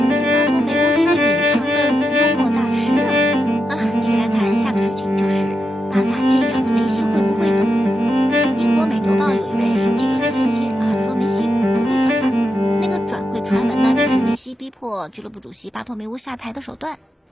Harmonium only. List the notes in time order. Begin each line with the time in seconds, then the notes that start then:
Already playing: G2 D3
2.14 G2 D3
5.93 G2 D3
9.74 G2 D3
13.50 G2 D3